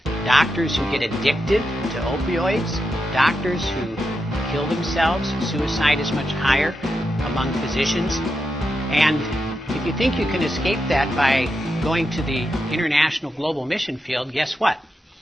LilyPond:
<<
  \new Staff \with { instrumentName = "Distorted electric guitar" } { \clef bass \time 4/4 \key a \minor \tempo 4 = 168 <a, e a>4 <g, d g>4 <g d' g'>8 r8 <a, e a>8 <a, e>8 | <c g c'>4 <a, e a>8 <e b e'>8 <c g c'>4 <a, e>8 <a, e a>8 | <a, e a>4 <g, d g>4 <g d' g'>8 r8 <a, e a>8 <a, e>8 | <c g c'>4 <a, e a>8 <e b e'>8 <c g c'>4 <a, e>8 <a, e a>8 |
<a, e a>4 <g, d g>4 <g d' g'>8 r8 <a, e a>8 <a, e>8 | <d a d'>8 <e b e'>8 <d a d'>8 <a, e a>4 <e b e'>8 <d a d'>4 | <c g c'>4 <a, e a>4 <a e' a'>8 r8 <c g c'>8 <c g>8 | <f c' f'>8 <g d' g'>8 <f c' f'>8 <c g c'>4 <g d' g'>8 <f c' f'>4 |
<a, e a>8 <a, e>8 <a, e>8 <a, e>8 <a, e>8 <a, e>8 <a, e a>8 <a, e>8 | }
  \new Staff \with { instrumentName = "Picked electric bass" } { \clef bass \time 4/4 \key a \minor a,,4 g,,4 g,8 r8 a,,8 a,,8 | c,4 a,,8 e,8 c,4 a,,8 a,,8 | a,,4 g,,4 g,8 r8 a,,8 a,,8 | c,4 a,,8 e,8 c,4 a,,8 a,,8 |
a,,4 g,,4 g,8 r8 a,,8 a,,8 | d,8 e,8 d,8 a,,4 e,8 d,4 | c,4 a,,4 a,8 r8 c,8 c,8 | f,8 g,8 f,8 c,4 g,8 f,4 |
a,,8 a,,8 a,,8 a,,8 a,,8 a,,8 a,,8 a,,8 | }
  \new DrumStaff \with { instrumentName = "Drums" } \drummode { \time 4/4 <cymc bd>4 <cymc sn>4 <cymc bd>4 <cymc sn>4 | <cymc bd>4 <cymc sn>8 bd8 <cymc bd>4 <cymc sn>8 bd8 | <cymc bd>4 <cymc sn>4 <cymc bd>4 <cymc sn>4 | <cymc bd>4 <cymc sn>8 bd8 <cymc bd>4 <cymc sn>8 bd8 |
<cymc bd>4 <cymc sn>4 <cymc bd>4 <cymc sn>4 | <cymc bd>8 bd8 <cymc sn>8 bd8 cymc8 bd8 <cymc sn>4 | <cymc bd>4 <cymc sn>4 <cymc bd>4 <cymc sn>4 | <cymc bd>8 bd8 <cymc sn>8 bd8 cymc8 bd8 sn8 sn8 |
<cymc bd>8 cymr8 <bd cymr sn>8 cymr8 <bd cymr>8 cymr8 <bd cymr sn>8 cymr8 | }
>>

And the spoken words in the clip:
doctors who get addicted to opioids, doctors who kill themselves. Suicide is much higher among physicians. And if you think you can escape that by going to the international global mission field, guess what?